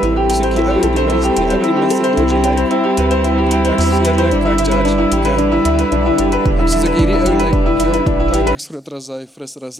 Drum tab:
HH |x-xxx-xxx-xxx-xx|x-xxx-xxx-xxx-xx|x-xxx-xxx-xxx-xx|x-xxx-xxx-xxx-xx|
T2 |----------------|----------------|----------------|--o------------o|
BD |----------------|----------------|----------------|o---o---o---o---|